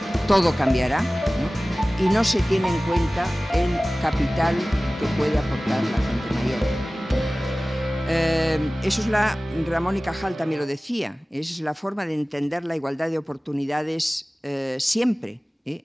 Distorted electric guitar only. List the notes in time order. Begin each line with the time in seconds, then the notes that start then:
Already playing: G2 D3
0.01 G3 B3 D4 G4
0.15 G2 D3 G3 B3 D4 G4
0.43 G3 B3 D4 G4
0.85 G3 B3 D4 G4
0.99 G3 B3 D4 G4
1.14 G3 B3 D4 G4
1.27 G2 D3 G3 B3 D4 G4
1.54 A#2 F3 A#3 D4 F4
1.70 A#3 D4 F4
1.83 A#2 F3 A#3 D4 F4
2.11 F3 A#3 D4 F4
2.26 A#3 D4 F4
2.40 A#2 F3 A#3 D4 F4
2.68 F3 A#3 D4 F4
3.11 A#3 D4 F4
3.25 F3 A#3 D4 F4
3.39 A#3 D4 F4
3.54 A#2 F3 A#3 D4 F4
3.84 C3 E3 G3 C4 E4
3.99 G3 C4 E4
4.12 C3 E3 G3 C4 E4
4.43 E3 G3 C4 E4
4.58 G3 C4 E4
4.72 C3 E3 G3 C4 E4
5.03 E3 G3 C4 E4
5.49 G3 C4 E4
5.63 E3 G3 C4 E4
5.81 G3 C4 E4
5.97 C3 E3 G3 C4 E4
6.29 E3 G3 C4 E4
6.44 G3 C4 E4
6.61 C3 E3 G3 C4
6.65 E4
7.10 C3 E3 G3 C4 E4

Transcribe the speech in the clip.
todo cambiará, y no se tiene en cuenta el capital que puede aportar la gente mayor. Eh, eso es la, Ramón y Cajal también lo decía, es la forma de entender la igualdad de oportunidades eh, siempre, ¿eh?